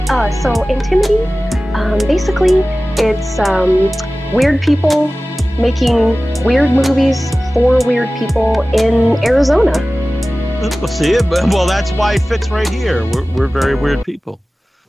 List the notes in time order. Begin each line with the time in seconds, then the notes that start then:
Already playing: G#1 D#3 F#3 G#3 B3 F#4 G#4
0.07 G#5, closed hi-hat
0.55 F#1, kick, closed hi-hat
0.80 cross-stick
1.03 E5, clap, closed hi-hat
1.52 A1 C#3 F#3 A3 C#4 E4 G#4, kick, closed hi-hat
1.95 C5
2.00 C#5, closed hi-hat
2.48 D#5, closed hi-hat
2.97 E5, clap, closed hi-hat
3.45 closed hi-hat
3.93 closed hi-hat
4.42 F#2, kick, closed hi-hat
4.67 cross-stick
4.90 clap, closed hi-hat
5.38 C#2, kick, closed hi-hat
5.87 C#2 E3 G#3 B3 C#4 E4 A4 D#5, kick, closed hi-hat
5.97 B4
6.35 F#5, closed hi-hat
6.61 E2
6.84 clap, closed hi-hat
7.32 C#2 F#5, kick, closed hi-hat
7.81 G#5, closed hi-hat
8.29 C#2, kick, closed hi-hat
8.55 cross-stick
8.72 D#5
8.78 E5, clap, closed hi-hat
9.02 G#2
9.26 B1, kick, closed hi-hat
9.68 C5
9.74 G#3 B3 C#4 E4 F#4 B4 C#5, closed hi-hat
10.23 D#5, closed hi-hat
10.71 E5, clap, closed hi-hat
10.87 closed hi-hat
11.04 closed hi-hat
11.20 C#2, kick, closed hi-hat
11.36 closed hi-hat
11.52 closed hi-hat
11.68 B1, closed hi-hat
12.17 C#2, kick, closed hi-hat
12.42 cross-stick
12.65 clap, closed hi-hat
12.89 E2
13.13 E2, kick, closed hi-hat
13.37 C#2, kick
13.61 G#1 D#3 F#3 G#3 B3 D#4 F#4 B4, kick, closed hi-hat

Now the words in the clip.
Uh, so antimony, um, basically, it's um, weird people making weird movies for weird people in Arizona. Uh, See, well, that's why it fits right here. We're, we're very weird people.